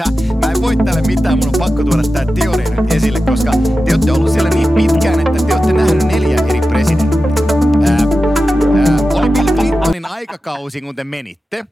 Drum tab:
SH |xx-xxx-xxx-xxx-x|xx-xxx-xxx-xxx-x|xx-xxx-xxx-xxx-x|xx-xxx-xxx-xxx-x|

SH |xx-xxx-xxx-xxx-x|